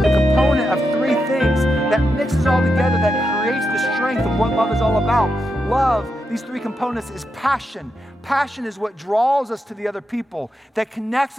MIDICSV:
0, 0, Header, 1, 8, 480
1, 0, Start_track
1, 0, Key_signature, -3, "minor"
1, 0, Tempo, 687285
1, 41, Time_signature, 4, 2, 24, 8
1, 7690, End_track
2, 0, Start_track
2, 0, Title_t, "Alto saxophone"
2, 0, Program_c, 0, 65
2, 27, Note_on_c, 0, 75, 109
2, 257, Note_off_c, 0, 75, 0
2, 262, Note_on_c, 0, 75, 103
2, 506, Note_on_c, 0, 74, 96
2, 516, Note_off_c, 0, 75, 0
2, 748, Note_off_c, 0, 74, 0
2, 753, Note_on_c, 0, 74, 94
2, 862, Note_off_c, 0, 74, 0
2, 981, Note_on_c, 0, 72, 103
2, 1503, Note_off_c, 0, 72, 0
2, 1716, Note_on_c, 0, 72, 116
2, 1947, Note_on_c, 0, 80, 127
2, 1957, Note_off_c, 0, 72, 0
2, 2430, Note_on_c, 0, 79, 120
2, 2440, Note_off_c, 0, 80, 0
2, 2901, Note_off_c, 0, 79, 0
2, 2905, Note_on_c, 0, 77, 111
2, 3633, Note_on_c, 0, 67, 112
2, 3644, Note_off_c, 0, 77, 0
2, 4115, Note_on_c, 0, 70, 99
2, 4126, Note_off_c, 0, 67, 0
2, 4351, Note_on_c, 0, 72, 95
2, 4361, Note_off_c, 0, 70, 0
2, 4596, Note_on_c, 0, 69, 116
2, 4607, Note_off_c, 0, 72, 0
2, 5379, Note_off_c, 0, 69, 0
2, 5555, Note_on_c, 0, 65, 98
2, 5781, Note_off_c, 0, 65, 0
2, 5793, Note_on_c, 0, 70, 99
2, 6035, Note_on_c, 0, 72, 98
2, 6045, Note_off_c, 0, 70, 0
2, 7238, Note_off_c, 0, 72, 0
2, 7690, End_track
3, 0, Start_track
3, 0, Title_t, "Clean electric guitar"
3, 0, Program_c, 1, 27
3, 277, Note_on_c, 1, 63, 71
3, 282, Note_on_c, 1, 65, 78
3, 289, Note_on_c, 1, 72, 88
3, 420, Note_off_c, 1, 63, 0
3, 422, Note_off_c, 1, 65, 0
3, 426, Note_off_c, 1, 72, 0
3, 757, Note_on_c, 1, 63, 78
3, 762, Note_on_c, 1, 65, 96
3, 764, Note_on_c, 1, 70, 90
3, 883, Note_off_c, 1, 70, 0
3, 892, Note_off_c, 1, 65, 0
3, 900, Note_off_c, 1, 63, 0
3, 986, Note_on_c, 1, 60, 74
3, 992, Note_on_c, 1, 65, 83
3, 997, Note_on_c, 1, 69, 82
3, 1118, Note_off_c, 1, 69, 0
3, 1125, Note_off_c, 1, 65, 0
3, 1134, Note_off_c, 1, 60, 0
3, 1235, Note_on_c, 1, 60, 67
3, 1238, Note_on_c, 1, 65, 71
3, 1243, Note_on_c, 1, 69, 65
3, 1349, Note_off_c, 1, 60, 0
3, 1350, Note_off_c, 1, 65, 0
3, 1353, Note_off_c, 1, 69, 0
3, 1714, Note_on_c, 1, 60, 72
3, 1720, Note_on_c, 1, 63, 79
3, 1726, Note_on_c, 1, 68, 86
3, 1846, Note_off_c, 1, 68, 0
3, 1856, Note_off_c, 1, 63, 0
3, 1859, Note_off_c, 1, 60, 0
3, 2193, Note_on_c, 1, 60, 73
3, 2199, Note_on_c, 1, 63, 68
3, 2203, Note_on_c, 1, 70, 74
3, 2338, Note_off_c, 1, 60, 0
3, 2341, Note_off_c, 1, 63, 0
3, 2343, Note_off_c, 1, 70, 0
3, 2678, Note_on_c, 1, 60, 77
3, 2684, Note_on_c, 1, 63, 78
3, 2690, Note_on_c, 1, 68, 90
3, 2807, Note_off_c, 1, 68, 0
3, 2814, Note_off_c, 1, 63, 0
3, 2820, Note_off_c, 1, 60, 0
3, 2917, Note_on_c, 1, 60, 68
3, 2926, Note_on_c, 1, 63, 85
3, 2927, Note_on_c, 1, 68, 84
3, 3050, Note_off_c, 1, 68, 0
3, 3056, Note_off_c, 1, 63, 0
3, 3060, Note_off_c, 1, 60, 0
3, 3149, Note_on_c, 1, 60, 64
3, 3157, Note_on_c, 1, 63, 72
3, 3161, Note_on_c, 1, 68, 78
3, 3266, Note_off_c, 1, 60, 0
3, 3270, Note_off_c, 1, 63, 0
3, 3272, Note_off_c, 1, 68, 0
3, 3632, Note_on_c, 1, 62, 85
3, 3635, Note_on_c, 1, 65, 90
3, 3642, Note_on_c, 1, 71, 83
3, 3770, Note_off_c, 1, 71, 0
3, 3773, Note_off_c, 1, 65, 0
3, 3777, Note_off_c, 1, 62, 0
3, 4110, Note_on_c, 1, 63, 65
3, 4118, Note_on_c, 1, 65, 75
3, 4121, Note_on_c, 1, 72, 88
3, 4256, Note_off_c, 1, 63, 0
3, 4260, Note_off_c, 1, 65, 0
3, 4262, Note_off_c, 1, 72, 0
3, 4592, Note_on_c, 1, 63, 76
3, 4597, Note_on_c, 1, 65, 75
3, 4602, Note_on_c, 1, 70, 79
3, 4735, Note_off_c, 1, 70, 0
3, 4737, Note_off_c, 1, 63, 0
3, 4740, Note_off_c, 1, 65, 0
3, 5076, Note_on_c, 1, 60, 71
3, 5080, Note_on_c, 1, 65, 78
3, 5083, Note_on_c, 1, 69, 80
3, 5203, Note_off_c, 1, 69, 0
3, 5210, Note_off_c, 1, 65, 0
3, 5219, Note_off_c, 1, 60, 0
3, 5552, Note_on_c, 1, 60, 74
3, 5558, Note_on_c, 1, 63, 79
3, 5561, Note_on_c, 1, 68, 78
3, 5684, Note_off_c, 1, 68, 0
3, 5693, Note_off_c, 1, 63, 0
3, 5697, Note_off_c, 1, 60, 0
3, 6024, Note_on_c, 1, 60, 69
3, 6029, Note_on_c, 1, 63, 68
3, 6036, Note_on_c, 1, 70, 83
3, 6173, Note_off_c, 1, 60, 0
3, 6176, Note_off_c, 1, 63, 0
3, 6179, Note_off_c, 1, 70, 0
3, 6514, Note_on_c, 1, 60, 73
3, 6519, Note_on_c, 1, 63, 81
3, 6524, Note_on_c, 1, 68, 88
3, 6647, Note_off_c, 1, 68, 0
3, 6652, Note_off_c, 1, 63, 0
3, 6658, Note_off_c, 1, 60, 0
3, 6748, Note_on_c, 1, 60, 63
3, 6754, Note_on_c, 1, 63, 71
3, 6757, Note_on_c, 1, 68, 84
3, 6885, Note_off_c, 1, 68, 0
3, 6891, Note_off_c, 1, 63, 0
3, 6895, Note_off_c, 1, 60, 0
3, 6991, Note_on_c, 1, 60, 65
3, 6999, Note_on_c, 1, 63, 61
3, 7005, Note_on_c, 1, 68, 60
3, 7107, Note_off_c, 1, 60, 0
3, 7111, Note_off_c, 1, 63, 0
3, 7114, Note_off_c, 1, 68, 0
3, 7476, Note_on_c, 1, 51, 80
3, 7482, Note_on_c, 1, 58, 86
3, 7485, Note_on_c, 1, 62, 81
3, 7607, Note_off_c, 1, 62, 0
3, 7615, Note_off_c, 1, 58, 0
3, 7619, Note_off_c, 1, 51, 0
3, 7690, End_track
4, 0, Start_track
4, 0, Title_t, "Tine electric piano"
4, 0, Program_c, 2, 4
4, 0, Control_c, 2, 64, 127
4, 10, Note_on_c, 2, 58, 67
4, 26, Note_on_c, 2, 60, 58
4, 39, Note_on_c, 2, 63, 60
4, 49, Control_c, 2, 64, 0
4, 53, Note_on_c, 2, 65, 57
4, 65, Note_on_c, 2, 72, 70
4, 184, Control_c, 2, 64, 127
4, 966, Note_off_c, 2, 58, 0
4, 974, Note_off_c, 2, 60, 0
4, 980, Note_off_c, 2, 63, 0
4, 987, Note_off_c, 2, 65, 0
4, 988, Note_on_c, 2, 57, 66
4, 994, Note_off_c, 2, 72, 0
4, 994, Note_on_c, 2, 60, 59
4, 1002, Note_on_c, 2, 62, 58
4, 1009, Note_on_c, 2, 64, 48
4, 1010, Control_c, 2, 64, 0
4, 1017, Note_on_c, 2, 72, 72
4, 1055, Note_on_c, 2, 65, 63
4, 1057, Note_off_c, 2, 64, 0
4, 1122, Control_c, 2, 64, 127
4, 1694, Note_on_c, 2, 55, 49
4, 1699, Note_off_c, 2, 60, 0
4, 1707, Note_on_c, 2, 60, 56
4, 1714, Note_off_c, 2, 57, 0
4, 1721, Note_off_c, 2, 62, 0
4, 1723, Note_on_c, 2, 63, 54
4, 1728, Note_off_c, 2, 72, 0
4, 1729, Note_off_c, 2, 65, 0
4, 1730, Control_c, 2, 64, 0
4, 1737, Note_on_c, 2, 65, 54
4, 1740, Note_on_c, 2, 56, 56
4, 1750, Note_on_c, 2, 72, 67
4, 1760, Note_off_c, 2, 55, 0
4, 1861, Control_c, 2, 64, 127
4, 2890, Note_off_c, 2, 60, 0
4, 2897, Note_off_c, 2, 63, 0
4, 2899, Note_off_c, 2, 56, 0
4, 2905, Note_off_c, 2, 65, 0
4, 2907, Note_on_c, 2, 56, 66
4, 2911, Note_off_c, 2, 72, 0
4, 2914, Note_on_c, 2, 60, 57
4, 2919, Note_on_c, 2, 63, 60
4, 2929, Note_on_c, 2, 65, 61
4, 2930, Control_c, 2, 64, 0
4, 2932, Note_on_c, 2, 70, 76
4, 3034, Control_c, 2, 64, 127
4, 3386, Note_on_c, 2, 55, 70
4, 3392, Note_on_c, 2, 59, 65
4, 3394, Note_off_c, 2, 56, 0
4, 3397, Note_off_c, 2, 60, 0
4, 3399, Note_on_c, 2, 62, 59
4, 3400, Note_off_c, 2, 63, 0
4, 3400, Note_off_c, 2, 65, 0
4, 3406, Note_off_c, 2, 70, 0
4, 3408, Control_c, 2, 64, 0
4, 3408, Note_on_c, 2, 65, 69
4, 3413, Note_on_c, 2, 71, 77
4, 3528, Control_c, 2, 64, 127
4, 3855, Note_on_c, 2, 58, 65
4, 3860, Note_off_c, 2, 62, 0
4, 3869, Note_on_c, 2, 62, 66
4, 3873, Note_off_c, 2, 55, 0
4, 3876, Note_off_c, 2, 59, 0
4, 3883, Note_on_c, 2, 63, 60
4, 3884, Note_off_c, 2, 65, 0
4, 3887, Note_off_c, 2, 71, 0
4, 3889, Control_c, 2, 64, 0
4, 3900, Note_on_c, 2, 65, 59
4, 3911, Note_on_c, 2, 71, 62
4, 3948, Note_off_c, 2, 71, 0
4, 3958, Note_on_c, 2, 72, 75
4, 4016, Control_c, 2, 64, 127
4, 4808, Note_off_c, 2, 58, 0
4, 4815, Note_off_c, 2, 62, 0
4, 4822, Note_off_c, 2, 63, 0
4, 4831, Note_off_c, 2, 65, 0
4, 4832, Note_on_c, 2, 57, 71
4, 4838, Note_on_c, 2, 60, 60
4, 4844, Note_on_c, 2, 62, 60
4, 4848, Control_c, 2, 64, 0
4, 4852, Note_off_c, 2, 72, 0
4, 4853, Note_on_c, 2, 65, 63
4, 4860, Note_on_c, 2, 72, 79
4, 4985, Control_c, 2, 64, 127
4, 5536, Note_on_c, 2, 56, 62
4, 5543, Note_off_c, 2, 60, 0
4, 5551, Note_on_c, 2, 60, 52
4, 5556, Note_off_c, 2, 57, 0
4, 5562, Note_off_c, 2, 62, 0
4, 5565, Note_on_c, 2, 63, 51
4, 5567, Note_off_c, 2, 65, 0
4, 5569, Control_c, 2, 64, 0
4, 5570, Note_off_c, 2, 72, 0
4, 5580, Note_on_c, 2, 65, 50
4, 5588, Note_on_c, 2, 71, 50
4, 5627, Note_off_c, 2, 71, 0
4, 5636, Note_on_c, 2, 72, 66
4, 5680, Control_c, 2, 64, 127
4, 6724, Note_off_c, 2, 56, 0
4, 6732, Note_off_c, 2, 60, 0
4, 6739, Note_off_c, 2, 63, 0
4, 6746, Note_off_c, 2, 65, 0
4, 6747, Note_on_c, 2, 56, 74
4, 6751, Note_on_c, 2, 60, 74
4, 6759, Note_on_c, 2, 63, 70
4, 6765, Note_on_c, 2, 65, 64
4, 6769, Control_c, 2, 64, 0
4, 6774, Note_on_c, 2, 70, 90
4, 6775, Note_off_c, 2, 72, 0
4, 6890, Control_c, 2, 64, 127
4, 7220, Note_off_c, 2, 60, 0
4, 7221, Note_on_c, 2, 55, 86
4, 7228, Note_on_c, 2, 60, 75
4, 7230, Note_off_c, 2, 63, 0
4, 7233, Note_on_c, 2, 62, 79
4, 7234, Note_off_c, 2, 56, 0
4, 7238, Note_on_c, 2, 63, 77
4, 7241, Note_off_c, 2, 70, 0
4, 7243, Note_off_c, 2, 65, 0
4, 7249, Note_on_c, 2, 70, 83
4, 7250, Control_c, 2, 64, 0
4, 7351, Control_c, 2, 64, 127
4, 7690, Note_off_c, 2, 55, 0
4, 7690, Note_off_c, 2, 60, 0
4, 7690, Note_off_c, 2, 62, 0
4, 7690, Note_off_c, 2, 63, 0
4, 7690, Note_off_c, 2, 70, 0
4, 7690, End_track
5, 0, Start_track
5, 0, Title_t, "String section"
5, 0, Program_c, 3, 48
5, 41, Note_on_c, 3, 51, 73
5, 42, Note_on_c, 3, 58, 65
5, 43, Note_on_c, 3, 53, 71
5, 44, Note_on_c, 3, 63, 88
5, 991, Note_off_c, 3, 51, 0
5, 992, Note_off_c, 3, 58, 0
5, 993, Note_off_c, 3, 63, 0
5, 1001, Note_on_c, 3, 57, 69
5, 1002, Note_on_c, 3, 48, 88
5, 1004, Note_on_c, 3, 62, 90
5, 1714, Note_off_c, 3, 57, 0
5, 1715, Note_off_c, 3, 62, 0
5, 1723, Note_on_c, 3, 63, 90
5, 1725, Note_on_c, 3, 56, 79
5, 2893, Note_off_c, 3, 53, 0
5, 2902, Note_off_c, 3, 48, 0
5, 2905, Note_off_c, 3, 56, 0
5, 2914, Note_on_c, 3, 56, 71
5, 2919, Note_on_c, 3, 48, 75
5, 2921, Note_on_c, 3, 58, 74
5, 3385, Note_off_c, 3, 63, 0
5, 3387, Note_on_c, 3, 55, 65
5, 3389, Note_on_c, 3, 65, 80
5, 3392, Note_off_c, 3, 56, 0
5, 3394, Note_on_c, 3, 50, 68
5, 3394, Note_on_c, 3, 59, 64
5, 3395, Note_off_c, 3, 48, 0
5, 3395, Note_off_c, 3, 58, 0
5, 3869, Note_off_c, 3, 55, 0
5, 3872, Note_off_c, 3, 50, 0
5, 3872, Note_off_c, 3, 59, 0
5, 3879, Note_on_c, 3, 51, 77
5, 3879, Note_on_c, 3, 74, 81
5, 3881, Note_on_c, 3, 58, 75
5, 4830, Note_off_c, 3, 51, 0
5, 4831, Note_off_c, 3, 58, 0
5, 4832, Note_on_c, 3, 48, 85
5, 4833, Note_on_c, 3, 57, 69
5, 5543, Note_off_c, 3, 74, 0
5, 5549, Note_off_c, 3, 57, 0
5, 5559, Note_on_c, 3, 56, 78
5, 5561, Note_on_c, 3, 63, 79
5, 6727, Note_off_c, 3, 65, 0
5, 6737, Note_off_c, 3, 48, 0
5, 6762, Note_on_c, 3, 48, 81
5, 6767, Note_on_c, 3, 58, 68
5, 7223, Note_off_c, 3, 56, 0
5, 7224, Note_off_c, 3, 63, 0
5, 7235, Note_off_c, 3, 58, 0
5, 7237, Note_on_c, 3, 74, 70
5, 7239, Note_on_c, 3, 51, 60
5, 7243, Note_on_c, 3, 58, 65
5, 7690, Note_off_c, 3, 48, 0
5, 7690, Note_off_c, 3, 51, 0
5, 7690, Note_off_c, 3, 58, 0
5, 7690, Note_off_c, 3, 74, 0
5, 7690, End_track
6, 0, Start_track
6, 0, Title_t, "Fingered electric bass"
6, 0, Program_c, 4, 33
6, 36, Note_on_c, 4, 36, 100
6, 365, Note_off_c, 4, 36, 0
6, 1001, Note_on_c, 4, 38, 102
6, 1208, Note_off_c, 4, 38, 0
6, 1380, Note_on_c, 4, 36, 92
6, 1467, Note_off_c, 4, 36, 0
6, 1621, Note_on_c, 4, 39, 97
6, 1707, Note_off_c, 4, 39, 0
6, 1716, Note_on_c, 4, 41, 89
6, 2132, Note_off_c, 4, 41, 0
6, 2923, Note_on_c, 4, 34, 104
6, 3128, Note_off_c, 4, 34, 0
6, 3298, Note_on_c, 4, 36, 89
6, 3385, Note_off_c, 4, 36, 0
6, 3397, Note_on_c, 4, 31, 105
6, 3812, Note_off_c, 4, 31, 0
6, 3880, Note_on_c, 4, 36, 94
6, 4207, Note_off_c, 4, 36, 0
6, 4838, Note_on_c, 4, 38, 114
6, 5046, Note_off_c, 4, 38, 0
6, 5211, Note_on_c, 4, 36, 91
6, 5302, Note_off_c, 4, 36, 0
6, 5456, Note_on_c, 4, 39, 93
6, 5544, Note_off_c, 4, 39, 0
6, 5556, Note_on_c, 4, 41, 99
6, 5971, Note_off_c, 4, 41, 0
6, 6754, Note_on_c, 4, 46, 92
6, 6964, Note_off_c, 4, 46, 0
6, 6998, Note_on_c, 4, 34, 97
6, 7206, Note_off_c, 4, 34, 0
6, 7239, Note_on_c, 4, 36, 95
6, 7359, Note_off_c, 4, 36, 0
6, 7376, Note_on_c, 4, 36, 88
6, 7465, Note_off_c, 4, 36, 0
6, 7479, Note_on_c, 4, 32, 87
6, 7599, Note_off_c, 4, 32, 0
6, 7620, Note_on_c, 4, 34, 78
6, 7690, Note_off_c, 4, 34, 0
6, 7690, End_track
7, 0, Start_track
7, 0, Title_t, "Muted clean electric guitar strokes"
7, 523, Note_on_c, 9, 29, 36
7, 593, Note_off_c, 9, 29, 0
7, 653, Note_on_c, 9, 29, 46
7, 723, Note_off_c, 9, 29, 0
7, 891, Note_on_c, 9, 29, 40
7, 961, Note_off_c, 9, 29, 0
7, 1127, Note_on_c, 9, 29, 42
7, 1196, Note_off_c, 9, 29, 0
7, 1377, Note_on_c, 9, 29, 40
7, 1447, Note_off_c, 9, 29, 0
7, 1481, Note_on_c, 9, 29, 37
7, 1551, Note_off_c, 9, 29, 0
7, 1614, Note_on_c, 9, 29, 42
7, 1684, Note_off_c, 9, 29, 0
7, 1855, Note_on_c, 9, 29, 36
7, 1925, Note_off_c, 9, 29, 0
7, 2439, Note_on_c, 9, 29, 34
7, 2509, Note_off_c, 9, 29, 0
7, 2579, Note_on_c, 9, 29, 38
7, 2649, Note_off_c, 9, 29, 0
7, 2816, Note_on_c, 9, 29, 48
7, 2885, Note_off_c, 9, 29, 0
7, 3059, Note_on_c, 9, 29, 48
7, 3128, Note_off_c, 9, 29, 0
7, 3297, Note_on_c, 9, 29, 46
7, 3366, Note_off_c, 9, 29, 0
7, 3394, Note_on_c, 9, 29, 37
7, 3464, Note_off_c, 9, 29, 0
7, 3531, Note_on_c, 9, 29, 43
7, 3601, Note_off_c, 9, 29, 0
7, 3778, Note_on_c, 9, 29, 43
7, 3848, Note_off_c, 9, 29, 0
7, 4357, Note_on_c, 9, 29, 32
7, 4427, Note_off_c, 9, 29, 0
7, 4499, Note_on_c, 9, 29, 42
7, 4569, Note_off_c, 9, 29, 0
7, 4743, Note_on_c, 9, 29, 40
7, 4813, Note_off_c, 9, 29, 0
7, 4975, Note_on_c, 9, 29, 46
7, 5044, Note_off_c, 9, 29, 0
7, 5211, Note_on_c, 9, 29, 39
7, 5281, Note_off_c, 9, 29, 0
7, 5311, Note_on_c, 9, 29, 45
7, 5381, Note_off_c, 9, 29, 0
7, 5448, Note_on_c, 9, 29, 39
7, 5518, Note_off_c, 9, 29, 0
7, 5692, Note_on_c, 9, 29, 46
7, 5762, Note_off_c, 9, 29, 0
7, 6270, Note_on_c, 9, 29, 42
7, 6339, Note_off_c, 9, 29, 0
7, 6412, Note_on_c, 9, 29, 46
7, 6482, Note_off_c, 9, 29, 0
7, 6655, Note_on_c, 9, 29, 46
7, 6725, Note_off_c, 9, 29, 0
7, 6893, Note_on_c, 9, 29, 44
7, 6963, Note_off_c, 9, 29, 0
7, 7133, Note_on_c, 9, 29, 40
7, 7203, Note_off_c, 9, 29, 0
7, 7239, Note_on_c, 9, 29, 31
7, 7309, Note_off_c, 9, 29, 0
7, 7383, Note_on_c, 9, 29, 48
7, 7453, Note_off_c, 9, 29, 0
7, 7616, Note_on_c, 9, 29, 36
7, 7685, Note_off_c, 9, 29, 0
7, 7690, End_track
8, 0, Start_track
8, 0, Title_t, "Muted fingered electric bass strokes"
8, 1478, Note_on_c, 9, 29, 53
8, 1548, Note_off_c, 9, 29, 0
8, 3159, Note_on_c, 9, 29, 51
8, 3229, Note_off_c, 9, 29, 0
8, 5078, Note_on_c, 9, 29, 46
8, 5148, Note_off_c, 9, 29, 0
8, 5313, Note_on_c, 9, 29, 51
8, 5383, Note_off_c, 9, 29, 0
8, 7690, End_track
0, 0, End_of_file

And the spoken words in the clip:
the component of three things that mixes all together that creates the strength of what love is all about. Love, these three components, is passion. Passion is what draws us to the other people, that connects